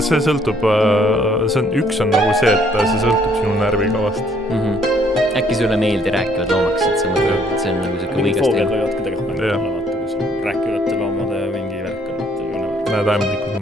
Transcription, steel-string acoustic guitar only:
Already playing: F4
0.12 F2 A4
0.48 C4
0.80 A3
1.14 F2
1.48 C4
1.81 A3
2.15 F2 A4
2.50 C4
2.82 A3
3.15 F2
3.49 C4
3.83 A3
4.16 C3 G4
4.50 E4
4.83 C4
5.15 C3
5.48 E4
5.83 C4
6.16 C3
6.51 E4
6.85 C4
7.17 C3
7.51 E4
7.84 C4
8.17 C3 G4
8.52 E4
8.86 C4
9.18 C3
9.53 E4
9.87 C4
10.19 C3 G4
10.54 E4
10.86 C4
11.19 C3
11.53 E4
11.87 C4
12.19 C3 G4
12.53 E4
12.87 C4
13.19 C3
13.54 E4

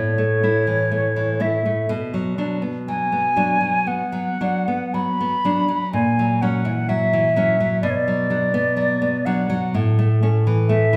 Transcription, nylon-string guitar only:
Already playing: A2
0.18 A3
0.43 A3 E4
0.67 E3
0.91 A3
1.16 E3
1.40 A3 E4
1.66 A3
1.89 B2
2.14 F#3
2.38 F#3 D4
2.62 B3
2.88 F#3
3.12 B3
3.36 F#3 D4
3.61 F#3
3.87 B3
4.12 F#3
4.41 F#3 D4
4.68 B3
4.94 F#3
5.21 B3
5.45 F#3 D4
5.68 F#3
5.93 A#2
6.19 F#3
6.42 F#3 C#4
6.65 E3
6.89 F#3
7.13 E3
7.36 F#3 C#4
7.60 F#3
7.83 B2
8.08 F#3
8.30 F#3 D4
8.54 B3
8.77 F#3
9.02 B3
9.26 F#3 D4
9.50 F#3
9.74 A2
9.99 A3
10.23 A3 C#4
10.47 E3
10.69 A3
10.93 E3

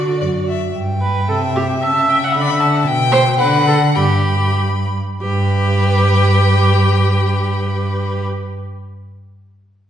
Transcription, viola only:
Already playing: F#4
1.02 B4
1.29 A4
1.56 G4
1.82 E5
2.24 F#5
2.32 E5
2.42 D5
2.50 E5
3.12 C5
3.39 B4
3.68 A4
3.97 G4
5.22 G4

